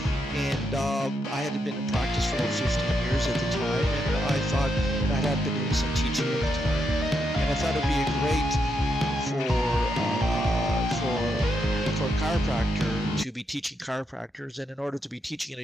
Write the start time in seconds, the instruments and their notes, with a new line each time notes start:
0.04 picked electric bass C#2, distorted electric guitar C#3 G#3 C#4, kick, open hi-hat
0.28 picked electric bass C#2, distorted electric guitar C#3 G#3 C#4, open hi-hat
0.52 picked electric bass G#1, distorted electric guitar C#3 G#3, snare, open hi-hat
0.75 distorted electric guitar C#3 G#3, open hi-hat
1.00 distorted electric guitar C#3 G#3
1.25 distorted electric guitar C#3 G#3 C#4
1.48 distorted electric guitar C#3 G#3
1.71 distorted electric guitar C#3 G#3
1.94 picked electric bass A#1, distorted electric guitar A#2 F3 D4, lead electric guitar F5, kick, crash
1.98 distorted electric guitar A#3
2.17 kick
2.34 lead electric guitar D5
2.39 picked electric bass G#2, snare, crash
2.65 picked electric bass A#1, lead electric guitar D5, kick
2.76 snare
2.88 picked electric bass A#1, lead electric guitar D5, kick, crash
3.12 picked electric bass A#1, kick
3.26 lead electric guitar D5
3.35 picked electric bass A#1, snare, crash
3.54 lead electric guitar G4
3.59 picked electric bass A#1
3.63 lead electric guitar A#4
3.83 picked electric bass G#1, distorted electric guitar G#2 D#3 G#3 C4 D#4, kick, crash
3.87 lead electric guitar D5
4.06 picked electric bass G#2, lead electric guitar C5, kick
4.29 picked electric bass G#1, snare, crash
4.53 picked electric bass G#1, kick
4.77 picked electric bass F1, kick, crash
5.00 picked electric bass G#1, kick
5.24 picked electric bass G#1, snare, crash
5.48 picked electric bass G#2
5.71 picked electric bass D#2, distorted electric guitar D#3 G3 A#3 D#4, kick, crash
5.94 kick
6.07 snare
6.18 picked electric bass C3, lead electric guitar A#4, snare, crash
6.41 picked electric bass D#2, lead electric guitar D5, kick
6.64 picked electric bass D#2, kick, crash
6.88 picked electric bass D#2, kick
7.02 lead electric guitar D#5
7.12 picked electric bass D#2, snare, crash
7.35 picked electric bass C#2, distorted electric guitar C#3 G#3 C#4, lead electric guitar F5, kick
7.39 distorted electric guitar F4
7.59 picked electric bass C#2, lead electric guitar F5, crash
7.83 picked electric bass C#3, lead electric guitar G#5, kick
8.07 picked electric bass C#2, lead electric guitar G#5, snare, crash
8.30 picked electric bass C#2, kick
8.54 picked electric bass A#1, kick, crash
8.78 picked electric bass C#2, kick
9.01 picked electric bass C#2, snare, crash
9.26 picked electric bass C#3
9.48 picked electric bass A#1, distorted electric guitar A#2 D3 F3, lead electric guitar A#5, kick, crash
9.53 distorted electric guitar A#3 F4
9.73 lead electric guitar A#5, kick
9.96 picked electric bass G#2, snare, crash
10.21 picked electric bass A#1, lead electric guitar G5, kick
10.33 snare
10.44 picked electric bass A#1, kick, crash
10.68 picked electric bass A#1, kick
10.91 picked electric bass A#1, lead electric guitar F5, snare, crash
11.18 picked electric bass G1, lead electric guitar D5
11.39 picked electric bass G#1, distorted electric guitar G#2 D#3, kick, crash
11.43 distorted electric guitar G#3 C4 D#4, lead electric guitar C5
11.63 picked electric bass G#2, kick
11.75 snare
11.86 picked electric bass G#1, snare, crash
12.10 picked electric bass G#1, kick
12.34 picked electric bass F1, kick, crash
12.57 picked electric bass G#1, kick
12.80 picked electric bass G#1, snare, crash
13.04 picked electric bass D2